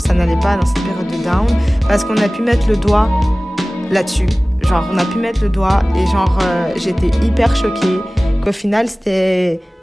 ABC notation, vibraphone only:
X:1
M:4/4
L:1/16
Q:"Swing 16ths" 1/4=85
K:B
V:1 name="Vibraphone"
z =a b3 z4 z d'3 z3 | z a b3 z4 z d'3 z3 | z =a b3 z4 z d'3 z3 |]